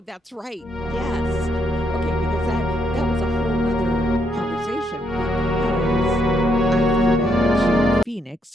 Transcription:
0.60 D#1 D#2 F#3 A#3 A#4
4.21 G#4
4.97 D#1 D#2 F#3 A#3 F#4 A#4
5.71 B4
6.45 C#5
7.18 F1 F2 G#3 A#3 F4 D5

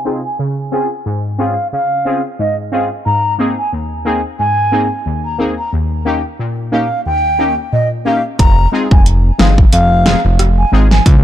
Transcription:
Already playing: C3
0.05 C4 D#4 F4 G#4
0.25 G#5
0.39 C#3
0.72 C4 C#4 F4 G#4 G#5
1.06 G#2
1.38 C4 C#4 F4 G#4 F5
1.73 C#3 F5
2.05 C4 C#4 F4 G#4
2.39 G#2 D#5
2.72 C4 C#4 F4 G#4 F5
3.06 G#2 A#5
3.38 A#3 C4 D#4 G#4
3.58 G#5
3.73 D#2
4.05 A#3 C4 D#4 G#4 G#5
4.39 G#2 G#5
4.72 A#3 C4 D#4 G#4
5.06 D#2
5.25 A#5
5.38 A#3 C4 D#4 G#4
5.58 A#5
5.73 D#2
6.05 A#3 C#4 D#4 G4 G5
6.39 A#2
6.72 A#3 C#4 D#4 G4 F5
7.06 D#2 G5
7.38 A#3 C#4 D#4 G4
7.73 A#2 D#5
8.05 A#3 C#4 D#4 G4 F5
8.39 F1 A#5, kick, closed hi-hat
8.72 G#3 C4 D#4 F4 G#4
8.91 F1 G#5, kick
9.06 closed hi-hat
9.39 G1 G#3 C4 D#4 F4 G#4 F5, cross-stick, snare
9.58 kick
9.72 F1 F5, closed hi-hat
10.05 G#3 C4 D#4 F4 G#4, cross-stick, snare
10.25 F1
10.39 cross-stick, closed hi-hat
10.58 G#5
10.72 G#1 G#3 C4 D#4 F4 G#4
10.91 G#5, snare
11.06 C#2, kick, closed hi-hat

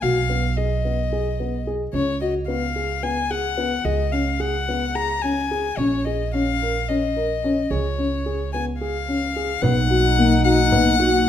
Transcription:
0.02 B1 F#4 F5
0.30 B3
0.57 G#4 D#5
0.85 B3
1.12 G#4
1.40 B3
1.67 G#4
1.93 C#2 C#4 C#5
2.21 F#4 D#5
2.48 B3 F5
2.76 G#4
3.03 B3 G#5
3.31 G#4 F#5
3.57 B3
3.85 C#2 G#4 D#5
4.12 C#4 F5
4.40 G#4 F#5
4.69 B3
4.95 G#4 A#5
5.22 C#4 G#5
5.51 G#4
5.77 A#1 C#4 C#5
6.05 G#4 D#5
6.34 C#4 F5
6.62 A#4
6.89 C#4 D#5
7.16 A#4
7.44 C#4
7.70 C#2 G#4 C#5
7.98 C#4
8.26 G#4
8.53 B3 G#5
8.80 G#4 F5
9.08 C#4
9.36 G#4
9.61 B1 B2 A#3 B3 D#4 F#5, frame drum
9.90 F#4
10.18 A#3
10.44 F#4 F#5
10.72 B3, frame drum
11.00 F#4

